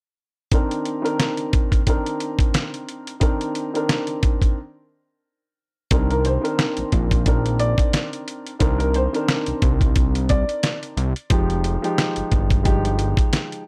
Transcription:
0.52 1.00 D#3 medium
0.52 1.00 C4 medium
0.52 1.01 D4 medium
0.52 1.01 A#4 loud
0.52 kick loud
0.52 closed hi-hat medium
0.71 closed hi-hat medium
0.85 closed hi-hat medium
1.02 1.79 D#3 medium
1.02 1.80 C4 medium
1.02 1.80 D4 medium
1.02 1.81 A#4 loud
1.02 closed hi-hat soft
1.20 snare loud
1.20 closed hi-hat medium
1.37 closed hi-hat medium
1.53 kick medium
1.53 closed hi-hat medium
1.72 kick medium
1.72 closed hi-hat medium
1.87 3.12 D#3 medium
1.87 3.12 C4 medium
1.87 3.13 D4 medium
1.87 3.13 A#4 loud
1.87 kick medium
1.87 closed hi-hat medium
2.06 closed hi-hat medium
2.20 closed hi-hat medium
2.39 kick medium
2.39 closed hi-hat medium
2.54 snare loud
2.54 closed hi-hat loud
2.74 closed hi-hat soft
2.89 closed hi-hat medium
3.07 closed hi-hat medium
3.20 3.69 D#3 medium
3.20 3.69 C4 medium
3.20 3.70 D4 medium
3.20 3.70 A#4 loud
3.20 kick loud
3.20 closed hi-hat medium
3.41 closed hi-hat medium
3.55 closed hi-hat medium
3.74 4.56 D#3 medium
3.74 4.56 C4 medium
3.74 4.57 D4 medium
3.74 4.57 A#4 medium
3.74 closed hi-hat soft
3.89 snare loud
3.89 closed hi-hat medium
4.07 closed hi-hat medium
4.23 kick medium
4.23 closed hi-hat medium
4.42 kick medium
4.42 closed hi-hat medium
5.91 6.38 C2 loud
5.91 6.39 D#3 medium
5.91 6.40 C4 medium
5.91 6.40 D4 medium
5.91 6.41 A#4 loud
5.91 kick loud
5.91 closed hi-hat medium
6.10 6.23 A#4 medium
6.10 closed hi-hat medium
6.25 7.56 C5 medium
6.25 closed hi-hat medium
6.41 7.19 D#3 medium
6.41 7.19 C4 medium
6.41 7.20 D4 medium
6.41 7.20 A#4 loud
6.41 closed hi-hat soft
6.59 snare loud
6.59 closed hi-hat medium
6.77 6.84 A#1 soft
6.77 closed hi-hat medium
6.92 7.75 A#1 medium
6.92 kick medium
6.92 closed hi-hat medium
7.11 kick medium
7.11 closed hi-hat medium
7.26 8.51 D#3 medium
7.26 8.52 C4 medium
7.26 8.52 D4 medium
7.26 8.53 A#4 loud
7.26 kick loud
7.26 closed hi-hat medium
7.46 closed hi-hat medium
7.59 8.09 D5 medium
7.59 closed hi-hat medium
7.78 kick medium
7.78 closed hi-hat medium
7.93 snare loud
7.93 closed hi-hat loud
8.13 closed hi-hat medium
8.28 closed hi-hat medium
8.47 closed hi-hat medium
8.59 9.08 C2 loud
8.59 9.08 D#3 medium
8.59 9.09 C4 medium
8.59 9.09 D4 medium
8.59 9.10 A#4 loud
8.59 kick loud
8.59 closed hi-hat medium
8.79 8.92 A#4 medium
8.79 closed hi-hat medium
8.94 10.26 C5 medium
8.94 closed hi-hat medium
9.13 10.97 D#3 medium
9.13 10.98 C4 medium
9.13 10.98 D4 medium
9.13 10.98 A#4 loud
9.13 closed hi-hat soft
9.29 snare loud
9.29 closed hi-hat medium
9.46 9.53 C2 soft
9.46 closed hi-hat medium
9.62 10.45 C2 medium
9.62 kick medium
9.62 closed hi-hat medium
9.81 kick medium
9.81 closed hi-hat medium
9.96 kick loud
9.96 closed hi-hat medium
10.15 closed hi-hat medium
10.29 10.79 D5 medium
10.29 kick medium
10.29 closed hi-hat medium
10.49 closed hi-hat medium
10.63 snare loud
10.63 closed hi-hat loud
10.83 closed hi-hat soft
10.97 11.14 C2 loud
10.97 closed hi-hat medium
11.16 closed hi-hat medium
11.30 11.77 F1 loud
11.30 11.78 F3 medium
11.30 11.79 G#3 medium
11.30 11.79 D#4 medium
11.30 11.80 G4 loud
11.30 kick loud
11.30 closed hi-hat medium
11.50 closed hi-hat medium
11.64 closed hi-hat medium
11.82 12.59 F3 medium
11.82 12.59 G#3 medium
11.82 12.60 D#4 medium
11.82 12.60 G4 loud
11.82 closed hi-hat medium
11.98 snare loud
11.98 closed hi-hat medium
12.16 12.23 G1 soft
12.16 closed hi-hat medium
12.32 13.14 G1 medium
12.32 kick loud
12.32 closed hi-hat medium
12.50 kick medium
12.50 closed hi-hat medium
12.63 13.68 F3 medium
12.63 13.68 G#3 medium
12.63 13.68 D#4 medium
12.63 13.68 G4 loud
12.63 kick loud
12.63 closed hi-hat medium
12.85 closed hi-hat medium
12.99 closed hi-hat medium
13.17 kick medium
13.17 closed hi-hat medium
13.33 snare loud
13.33 closed hi-hat loud
13.52 closed hi-hat soft

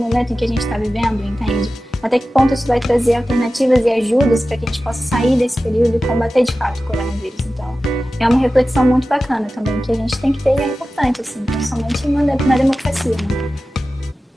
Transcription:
0.12 0.80 B1 medium
0.12 kick loud
0.12 closed hi-hat medium
0.57 0.71 D4 medium
0.57 0.72 F#4 medium
0.57 0.72 B4 medium
0.57 kick loud
0.57 closed hi-hat medium
0.84 1.02 A1 medium
0.84 closed hi-hat soft
1.03 1.71 B1 medium
1.03 kick loud
1.03 cross-stick loud
1.03 closed hi-hat medium
1.47 1.62 D4 medium
1.47 1.62 F#4 medium
1.47 1.63 B4 medium
1.47 kick medium
1.47 open hi-hat medium
1.75 closed hi-hat soft
1.94 kick loud
1.94 closed hi-hat medium
2.21 closed hi-hat medium
2.38 2.81 A1 medium
2.38 2.54 D4 medium
2.38 2.54 G4 medium
2.38 2.54 B4 medium
2.38 kick medium
2.38 closed hi-hat medium
2.66 muted clean electric guitar stroke soft
2.66 closed hi-hat soft
2.85 3.27 G1 medium
2.85 kick loud
2.85 cross-stick loud
2.85 closed hi-hat medium
3.11 closed hi-hat medium
3.30 3.45 D4 medium
3.30 3.45 G4 medium
3.30 3.45 B4 medium
3.30 kick medium
3.30 open hi-hat medium
3.57 muted clean electric guitar stroke soft
3.76 kick loud
3.76 closed hi-hat medium
4.20 4.63 D2 medium
4.20 4.35 A3 medium
4.20 4.36 D4 medium
4.20 4.36 F#4 medium
4.20 kick loud
4.20 closed hi-hat medium
4.49 closed hi-hat soft
4.67 4.91 C#2 medium
4.67 kick loud
4.67 cross-stick loud
4.67 closed hi-hat medium
4.95 5.11 D2 medium
5.12 5.36 D2 loud
5.12 5.26 A3 medium
5.12 5.27 D4 medium
5.12 5.27 F#4 medium
5.12 kick medium
5.12 cross-stick medium
5.12 open hi-hat medium
5.39 closed hi-hat medium
5.57 5.99 E2 loud
5.57 kick loud
5.57 closed hi-hat loud
5.85 closed hi-hat medium
6.02 6.27 D2 medium
6.02 6.17 E4 medium
6.02 6.18 G4 medium
6.02 6.18 B4 medium
6.02 kick medium
6.02 closed hi-hat medium
6.30 closed hi-hat soft
6.48 7.17 C#2 medium
6.48 kick loud
6.48 cross-stick loud
6.48 closed hi-hat medium
6.75 closed hi-hat medium
6.93 7.08 E4 medium
6.93 7.08 G4 medium
6.93 7.08 B4 medium
6.93 kick medium
6.93 open hi-hat medium
7.39 8.08 B1 medium
7.39 kick loud
7.39 closed hi-hat medium
7.84 7.99 D4 medium
7.84 7.99 F#4 medium
7.84 8.00 B4 medium
7.84 kick loud
7.84 closed hi-hat medium
8.12 8.29 A1 medium
8.12 closed hi-hat soft
8.31 8.99 B1 medium
8.31 kick loud
8.31 cross-stick loud
8.31 closed hi-hat medium
8.75 8.90 D4 medium
8.75 8.91 F#4 medium
8.75 8.91 B4 loud
8.75 kick medium
8.75 closed hi-hat medium
9.03 closed hi-hat medium
9.21 kick loud
9.21 closed hi-hat loud
9.49 closed hi-hat medium
9.65 10.08 A1 medium
9.65 9.81 D4 medium
9.65 9.81 G4 medium
9.65 9.82 B4 medium
9.65 kick medium
9.65 closed hi-hat medium
9.93 muted clean electric guitar stroke soft
9.93 closed hi-hat soft
10.12 10.55 G1 medium
10.12 kick loud
10.12 cross-stick loud
10.12 closed hi-hat medium
10.39 closed hi-hat medium
10.57 10.72 D4 medium
10.57 10.73 G4 medium
10.57 10.73 B4 medium
10.57 kick medium
10.57 open hi-hat medium
10.84 muted clean electric guitar stroke soft
11.03 kick medium
11.03 closed hi-hat medium
11.48 11.91 D2 medium
11.48 11.63 A3 medium
11.48 11.63 D4 medium
11.48 11.64 F#4 medium
11.48 kick loud
11.48 closed hi-hat medium
11.76 closed hi-hat soft
11.94 12.19 C#2 medium
11.94 kick loud
11.94 cross-stick loud
11.94 closed hi-hat loud
12.22 12.39 D2 medium
12.39 12.64 D2 loud
12.39 12.54 A3 medium
12.39 12.54 D4 medium
12.39 12.55 F#4 medium
12.39 kick medium
12.39 cross-stick medium
12.39 open hi-hat medium
12.67 closed hi-hat soft
12.85 13.27 E2 medium
12.85 kick loud
12.85 closed hi-hat loud
13.13 closed hi-hat medium
13.30 13.55 D2 medium
13.30 13.45 E4 medium
13.30 13.46 G4 medium
13.30 13.46 B4 medium
13.30 kick medium
13.30 closed hi-hat medium
13.57 closed hi-hat soft
13.76 14.13 C#2 medium
13.76 kick loud
13.76 cross-stick loud
13.76 closed hi-hat medium
14.03 closed hi-hat medium

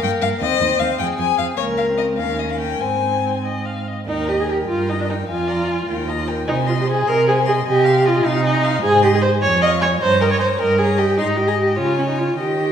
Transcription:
0.00 0.10 G2 medium
0.00 0.21 A#3 medium
0.00 0.41 A#4 medium
0.00 0.11 G5 medium
0.22 0.29 G2 medium
0.22 0.41 A#3 medium
0.22 0.29 F5 medium
0.40 0.49 D#2 medium
0.40 0.60 C4 medium
0.40 0.99 C5 medium
0.40 0.81 D#5 loud
0.60 0.68 D#2 medium
0.60 0.79 C4 medium
0.80 0.88 D#2 medium
0.80 0.99 C4 medium
0.80 0.99 F5 medium
0.99 1.07 F2 medium
0.99 1.18 C4 medium
0.99 1.57 G#4 medium
0.99 1.07 G5 medium
1.18 1.26 F2 medium
1.18 1.37 C4 soft
1.18 1.38 G#5 medium
1.38 1.46 F2 medium
1.38 1.57 C4 soft
1.38 1.46 F5 medium
1.57 2.20 C#2 medium
1.57 1.90 A#3 medium
1.57 2.17 A#4 medium
1.57 1.65 C#5 medium
1.77 1.85 F5 medium
1.88 2.21 C4 medium
1.98 2.06 D#5 medium
2.18 2.81 D#2 medium
2.18 2.84 C#4 medium
2.18 2.82 A#4 medium
2.18 2.41 F5 medium
2.39 2.50 D#5 medium
2.52 2.60 F5 medium
2.61 2.82 G5 medium
2.80 3.85 G#2 soft
2.80 3.87 C4 soft
2.80 3.40 C5 medium
2.80 3.45 G#5 medium
3.45 3.67 D#5 soft
3.65 3.89 F5 soft
3.87 4.06 D#5 soft
4.07 4.62 D#2 medium
4.07 4.29 D#4 medium
4.07 4.30 A#4 medium
4.07 4.30 G5 soft
4.28 4.42 G4 medium
4.28 4.50 D#5 soft
4.28 4.51 A#5 soft
4.40 4.48 G#4 medium
4.48 4.57 G4 medium
4.48 4.66 A#4 soft
4.48 4.69 G5 soft
4.67 5.22 G2 medium
4.67 4.90 F4 medium
4.67 4.90 A#4 soft
4.67 4.92 G5 soft
4.89 4.99 D#4 medium
4.89 5.10 D#5 medium
4.89 5.12 A#5 soft
5.00 5.03 D4 medium
5.09 5.17 D#4 medium
5.09 5.27 A#4 soft
5.09 5.28 G5 soft
5.27 5.81 F2 medium
5.27 6.26 F4 medium
5.27 5.49 F5 medium
5.27 5.51 G#5 medium
5.48 5.69 D5 medium
5.48 5.72 A#5 soft
5.68 5.87 F5 soft
5.68 5.89 G#5 soft
5.87 6.40 D#2 medium
5.87 6.10 A#4 soft
5.87 6.11 G5 medium
6.08 6.29 D#5 medium
6.08 6.30 A#5 medium
6.27 6.47 A#4 medium
6.27 6.47 G5 medium
6.47 7.00 C3 medium
6.47 6.56 D#4 medium
6.47 6.68 C5 medium
6.47 6.69 G#5 medium
6.66 6.72 F4 medium
6.66 6.88 D#5 medium
6.66 6.90 C6 medium
6.80 6.84 G4 medium
6.86 7.10 G#4 medium
6.86 7.09 C5 medium
6.86 7.09 G#5 medium
7.07 7.59 C3 medium
7.07 7.27 A#4 loud
7.07 7.25 D#5 medium
7.07 7.26 C6 medium
7.25 7.35 G#4 medium
7.25 7.47 C5 medium
7.25 7.47 G#5 medium
7.46 7.56 G#4 medium
7.46 7.65 D#5 medium
7.46 7.66 C6 medium
7.66 8.18 C3 medium
7.66 8.08 G4 loud
7.66 7.86 D#5 medium
7.66 7.87 G#5 medium
7.84 8.06 F5 medium
7.84 8.07 C6 medium
8.05 8.27 F4 medium
8.05 8.26 D#5 medium
8.05 8.27 G#5 medium
8.24 8.77 C3 medium
8.24 8.84 D#4 loud
8.24 8.44 F5 medium
8.24 8.44 C6 medium
8.44 8.65 D#5 medium
8.44 8.66 G#5 medium
8.64 8.83 F5 medium
8.64 8.83 C6 medium
8.83 9.35 G#2 medium
8.83 9.03 G#4 loud
8.83 9.03 C5 medium
8.83 9.04 G#5 medium
9.02 9.07 G4 medium
9.02 9.23 D#5 medium
9.02 9.23 C6 medium
9.14 9.18 G#4 medium
9.21 9.29 C5 medium
9.21 9.41 C5 medium
9.21 9.40 G#5 medium
9.41 9.95 F2 medium
9.41 9.61 C#5 loud
9.41 9.63 C#5 medium
9.41 9.63 G#5 medium
9.62 9.70 D#5 loud
9.62 9.83 F5 medium
9.62 9.82 C#6 medium
9.80 9.89 C#5 loud
9.80 10.00 C#5 medium
9.80 10.01 G#5 medium
10.01 10.53 G2 medium
10.01 10.20 C5 loud
10.01 10.23 C#5 medium
10.01 10.22 A#5 medium
10.21 10.25 A#4 medium
10.21 10.43 D#5 medium
10.21 10.41 G5 medium
10.31 10.39 C#5 medium
10.39 10.48 C5 medium
10.39 10.62 C#5 medium
10.39 10.60 A#5 medium
10.59 11.12 G2 medium
10.59 10.79 A#4 loud
10.59 10.80 D#5 medium
10.59 10.77 G5 medium
10.78 10.98 G#4 medium
10.78 10.99 C#5 medium
10.78 11.00 A#5 medium
10.97 11.19 G4 medium
10.97 11.16 D#5 medium
10.97 11.18 G5 medium
11.17 11.80 G#2 medium
11.17 11.38 D#4 medium
11.17 11.78 D#5 medium
11.17 11.26 C6 medium
11.37 11.49 G4 medium
11.48 11.57 G#4 medium
11.48 11.56 A#5 medium
11.58 11.77 G4 medium
11.76 12.39 C#3 medium
11.76 12.00 F4 medium
11.76 12.38 C#5 medium
11.76 12.38 G#5 medium
11.99 12.08 C#4 medium
12.08 12.20 D#4 medium
12.18 12.39 F4 medium
12.39 12.71 D#3 medium
12.39 12.71 G4 medium
12.39 12.71 D#5 medium
12.39 12.71 G5 medium

